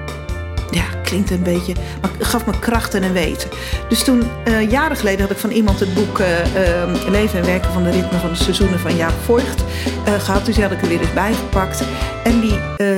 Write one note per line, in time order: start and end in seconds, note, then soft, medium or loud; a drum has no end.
0.00 0.22 D2 medium
0.00 0.53 D3 medium
0.00 0.12 C4 medium
0.00 1.73 C4 medium
0.00 1.72 D4 medium
0.00 0.12 F4 medium
0.00 0.75 F4 medium
0.00 1.73 F4 medium
0.00 0.12 A4 medium
0.00 0.75 A4 medium
0.00 1.76 A4 medium
0.00 0.12 D5 medium
0.00 0.56 D5 medium
0.08 cross-stick loud
0.08 closed hi-hat medium
0.28 0.71 E2 medium
0.28 0.54 C4 medium
0.28 0.54 F4 medium
0.28 0.54 A4 medium
0.28 0.54 D5 medium
0.28 kick medium
0.28 closed hi-hat medium
0.57 0.77 D5 medium
0.57 kick medium
0.57 cross-stick loud
0.57 closed hi-hat medium
0.67 0.80 C4 medium
0.67 0.80 F4 medium
0.67 0.80 A4 medium
0.67 0.81 C5 medium
0.78 1.20 F2 medium
0.78 1.26 F4 medium
0.78 1.26 A4 medium
0.78 1.07 C5 medium
0.78 kick medium
0.78 closed hi-hat medium
0.92 1.20 C4 medium
0.92 1.21 F4 medium
0.92 1.20 A4 medium
0.92 1.20 E5 medium
1.06 1.27 A#4 medium
1.06 cross-stick loud
1.06 closed hi-hat medium
1.27 1.51 E2 medium
1.27 1.73 C4 soft
1.27 1.73 F4 soft
1.27 1.66 A4 medium
1.27 kick medium
1.27 closed hi-hat medium
1.41 1.63 C4 medium
1.41 1.63 F4 medium
1.41 1.63 A4 medium
1.41 1.63 D5 medium
1.55 1.73 C#2 medium
1.55 cross-stick medium
1.55 closed hi-hat medium
1.76 2.18 D2 loud
1.76 2.50 D3 medium
1.76 3.69 F3 medium
1.76 2.08 A#3 medium
1.76 3.69 A#3 medium
1.76 3.69 D4 medium
1.76 2.08 F4 medium
1.76 2.08 A4 medium
1.76 3.69 A4 medium
1.76 2.08 D5 medium
1.76 kick medium
1.76 closed hi-hat medium
2.04 cross-stick loud
2.04 closed hi-hat medium
2.24 2.67 C2 medium
2.24 2.50 A#3 medium
2.24 2.50 F4 medium
2.24 2.74 F4 medium
2.24 2.50 A4 medium
2.24 2.71 A4 medium
2.24 2.50 F5 medium
2.24 kick medium
2.24 closed hi-hat medium
2.54 kick medium
2.54 cross-stick medium
2.54 closed hi-hat medium
2.64 2.77 A#3 medium
2.64 2.77 F4 medium
2.64 2.77 A4 medium
2.64 2.77 D5 medium
2.74 3.16 A#1 medium
2.74 3.69 F4 medium
2.74 3.69 A4 medium
2.74 3.51 C5 medium
2.74 kick loud
2.74 closed hi-hat medium
2.89 3.17 A#3 medium
2.89 3.17 F4 medium
2.89 3.17 A4 medium
2.89 3.17 D5 medium
3.03 cross-stick medium
3.03 closed hi-hat medium
3.23 3.48 C2 medium
3.23 kick medium
3.23 closed hi-hat medium
3.38 3.60 A#3 medium
3.38 3.60 F4 medium
3.38 3.60 A4 medium
3.38 3.60 D5 medium
3.52 3.70 B1 medium
3.52 3.71 C5 medium
3.52 cross-stick medium
3.52 closed hi-hat medium
3.72 4.14 C2 medium
3.72 4.46 C3 medium
3.72 3.79 E3 soft
3.72 4.69 A#3 medium
3.72 4.05 A#3 medium
3.72 4.69 C4 medium
3.72 4.05 F4 medium
3.72 4.67 F4 medium
3.72 4.68 G4 medium
3.72 4.05 G4 medium
3.72 4.67 A#4 medium
3.72 4.05 C5 medium
3.72 4.51 D5 loud
3.72 kick loud
3.72 closed hi-hat medium
3.78 4.72 F3 medium
4.01 cross-stick loud
4.01 closed hi-hat medium
4.21 4.63 D2 medium
4.21 4.47 A#3 medium
4.21 4.47 F4 medium
4.21 4.47 G4 medium
4.21 4.47 C5 medium
4.21 kick medium
4.21 closed hi-hat medium
4.50 4.70 D5 medium
4.50 kick medium
4.50 cross-stick medium
4.50 closed hi-hat medium
4.60 4.71 A#3 medium
4.60 4.71 F4 medium
4.60 4.71 G4 medium
4.60 4.71 D5 medium
4.70 5.12 C2 medium
4.70 5.16 C3 medium
4.70 5.19 E3 medium
4.70 5.19 A#3 medium
4.70 5.19 C4 medium
4.70 5.20 E4 medium
4.70 5.19 G4 medium
4.70 5.20 G4 medium
4.70 4.99 C5 medium
4.70 kick medium
4.70 closed hi-hat medium
4.85 5.13 A#3 medium
4.85 5.13 E4 medium
4.85 5.13 G4 medium
4.85 5.13 C5 medium
4.99 5.19 D5 medium
4.99 cross-stick medium
4.99 closed hi-hat medium
5.19 5.66 E4 soft
5.19 5.66 G4 soft
5.19 5.69 C5 medium
5.19 kick medium
5.19 crash medium
5.67 6.10 G1 loud
5.67 6.41 G2 medium
5.67 6.63 G3 medium
5.67 5.93 G3 medium
5.67 6.63 B3 medium
5.67 5.93 B3 medium
5.67 6.63 D4 medium
5.67 5.93 D4 medium
5.67 6.64 F#4 medium
5.67 5.93 F#4 medium
5.67 6.63 B4 medium
5.67 5.93 B4 medium
5.67 kick loud
5.67 crash loud
5.67 tambourine medium
5.97 snare loud
5.97 ride medium
5.97 tambourine medium
6.07 6.28 G3 medium
6.07 6.28 B3 medium
6.07 6.28 D4 medium
6.07 6.28 F#4 medium
6.07 6.28 B4 medium
6.17 6.59 D2 loud
6.17 6.63 D4 medium
6.17 6.63 F#4 medium
6.17 6.63 B4 medium
6.17 clap medium
6.17 ride medium
6.17 tambourine medium
6.45 6.58 G3 medium
6.45 6.58 B3 medium
6.45 6.58 D4 medium
6.45 6.58 F#4 medium
6.45 6.58 A4 medium
6.45 kick loud
6.45 snare loud
6.45 ride medium
6.45 tambourine medium
6.66 7.08 B1 loud
6.66 7.39 B2 medium
6.66 7.61 A3 medium
6.66 6.91 A3 medium
6.66 6.91 B3 medium
6.66 7.62 B3 medium
6.66 7.62 D#4 medium
6.66 6.91 D#4 medium
6.66 6.91 F#4 medium
6.66 7.62 F#4 medium
6.66 7.60 F#4 medium
6.66 7.60 A4 medium
6.66 7.61 B4 medium
6.66 6.91 B4 medium
6.66 7.40 D#5 loud
6.66 kick loud
6.66 ride medium
6.66 tambourine medium
6.94 snare loud
6.94 ride medium
6.94 tambourine medium
7.05 7.26 A3 medium
7.05 7.26 B3 medium
7.05 7.26 D#4 medium
7.05 7.26 F#4 medium
7.05 7.26 B4 medium
7.14 7.56 D#2 medium
7.14 kick loud
7.14 clap loud
7.14 ride medium
7.14 tambourine loud
7.41 7.55 A3 medium
7.41 7.55 B3 medium
7.41 7.55 D#4 medium
7.41 7.55 F#4 medium
7.41 7.55 B4 loud
7.41 7.61 D#5 loud
7.41 snare loud
7.41 ride medium
7.41 tambourine medium
7.62 8.05 E2 loud
7.62 8.36 E3 medium
7.62 7.88 G3 medium
7.62 9.54 G3 medium
7.62 7.88 B3 medium
7.62 9.55 B3 medium
7.62 7.88 D4 medium
7.62 9.55 D4 medium
7.62 7.89 E4 medium
7.62 9.54 E4 medium
7.62 8.57 G4 medium
7.62 7.71 A4 medium
7.62 7.89 B4 medium
7.62 8.57 B4 medium
7.62 8.38 E5 loud
7.62 kick loud
7.62 ride medium
7.62 tambourine medium
7.70 9.56 B4 medium
7.92 snare loud
7.92 ride medium
7.92 tambourine medium
8.02 8.23 G3 medium
8.02 8.23 B3 medium
8.02 8.23 D4 medium
8.02 8.23 E4 medium
8.02 8.23 B4 medium
8.12 8.54 B1 loud
8.12 clap medium
8.12 ride medium
8.12 tambourine medium
8.39 8.52 G3 medium
8.39 8.52 B3 medium
8.39 8.53 D4 medium
8.39 8.53 E4 medium
8.39 8.53 F#4 medium
8.39 8.59 E5 loud
8.39 kick loud
8.39 snare loud
8.39 ride soft
8.39 tambourine medium
8.60 9.02 G1 medium
8.60 8.86 G3 medium
8.60 8.86 B3 medium
8.60 8.86 D4 medium
8.60 8.86 E4 medium
8.60 9.08 G4 medium
8.60 8.86 A4 medium
8.60 9.07 B4 medium
8.60 8.87 D5 loud
8.60 kick loud
8.60 ride medium
8.60 tambourine medium
8.89 9.09 C5 loud
8.89 snare loud
8.89 ride medium
8.89 tambourine medium
8.99 9.20 G3 medium
8.99 9.20 B3 medium
8.99 9.20 D4 medium
8.99 9.20 E4 medium
8.99 9.21 B4 medium
9.08 9.51 D#2 medium
9.08 9.55 D4 medium
9.08 9.55 G4 medium
9.08 9.47 B4 medium
9.08 kick loud
9.08 clap loud
9.08 ride medium
9.08 tambourine loud
9.38 9.50 G3 medium
9.38 9.50 B3 medium
9.38 9.50 D4 medium
9.38 9.50 E4 medium
9.38 9.50 A4 medium
9.38 snare loud
9.38 ride medium
9.38 tambourine medium
9.57 10.08 E2 loud
9.57 10.31 E3 medium
9.57 9.83 G3 medium
9.57 11.49 G3 medium
9.57 11.49 B3 medium
9.57 9.83 B3 medium
9.57 11.48 C4 medium
9.57 9.83 C4 medium
9.57 9.83 E4 medium
9.57 11.49 E4 medium
9.57 11.48 B4 medium
9.57 9.83 B4 medium
9.57 kick loud
9.57 ride medium
9.57 tambourine medium
9.86 snare loud
9.86 ride medium
9.86 tambourine medium
9.96 10.17 G3 medium
9.96 10.17 B3 medium
9.96 10.17 C4 medium
9.96 10.17 E4 medium
9.96 10.17 B4 medium
10.06 10.48 G1 loud
10.06 10.56 G4 medium
10.06 10.52 B4 medium
10.06 clap medium
10.06 ride medium
10.06 tambourine medium
10.35 10.47 G3 medium
10.35 10.47 B3 medium
10.35 10.47 C4 medium
10.35 10.47 E4 medium
10.35 10.47 D5 medium
10.35 kick loud
10.35 snare loud
10.35 ride medium
10.35 tambourine medium
10.55 10.97 G1 loud
10.55 10.80 G3 medium
10.55 10.81 B3 medium
10.55 10.81 C4 medium
10.55 10.81 E4 medium
10.55 10.81 G4 medium
10.55 11.49 G4 medium
10.55 11.49 B4 medium
10.55 11.31 D5 loud
10.55 kick loud
10.55 ride medium
10.55 tambourine medium
10.84 snare loud
10.84 ride medium
10.84 tambourine medium
10.94 11.15 G3 medium
10.94 11.15 B3 medium
10.94 11.15 C4 medium
10.94 11.15 E4 medium
10.94 11.15 B4 medium
11.04 11.45 C#2 medium
11.04 kick medium
11.04 clap loud
11.04 ride medium
11.04 tambourine loud
11.32 11.44 G3 medium
11.32 11.44 B3 medium
11.32 11.44 C4 medium
11.32 11.44 E4 medium
11.32 11.44 B4 medium
11.32 11.51 D5 medium
11.32 snare loud
11.32 ride medium
11.32 tambourine medium
11.52 11.94 D2 loud
11.52 12.25 D3 medium
11.52 11.59 F#3 medium
11.52 12.48 A3 medium
11.52 11.78 A3 medium
11.52 11.78 C4 medium
11.52 12.48 C4 medium
11.52 12.48 D4 medium
11.52 11.78 D4 medium
11.52 11.78 G4 medium
11.52 12.47 G4 medium
11.52 12.48 A4 medium
11.52 11.78 C5 medium
11.52 12.47 C5 medium
11.52 12.29 E5 loud
11.52 kick loud
11.52 ride medium
11.52 tambourine medium
11.59 12.51 G3 medium
11.81 snare loud
11.81 ride medium
11.81 tambourine medium
11.90 12.12 A3 medium
11.90 12.12 C4 medium
11.90 12.12 D4 medium
11.90 12.12 G4 medium
11.90 12.12 A4 medium
12.01 12.42 A1 medium
12.01 kick medium
12.01 clap medium
12.01 ride medium
12.01 tambourine medium
12.29 12.41 A3 medium
12.29 12.41 C4 medium
12.29 12.41 D4 medium
12.29 12.42 G4 medium
12.29 12.41 B4 medium
12.29 12.49 E5 loud
12.29 kick medium
12.29 snare loud
12.29 ride medium
12.29 tambourine medium
12.49 12.74 D2 loud
12.49 12.78 D3 medium
12.49 12.78 F#3 medium
12.49 12.78 A3 medium
12.49 12.75 A3 medium
12.49 12.75 C4 medium
12.49 12.78 C4 medium
12.49 12.78 D4 medium
12.49 12.75 D4 medium
12.49 12.75 F#4 medium
12.49 12.78 F#4 medium
12.49 12.78 A4 medium
12.49 12.75 C5 medium
12.49 12.76 D5 loud
12.49 kick loud
12.49 ride medium
12.49 tambourine medium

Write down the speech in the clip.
Ja, klinkt een beetje. Maar gaf me kracht en weten. Dus toen, eh, jaren geleden, had ik van iemand het boek eh, ehm, Leven en Werken van de Ritme van de Seizoenen van Jaap Voigt eh, gehad. Dus die had ik er weer eens bijgepakt. En die,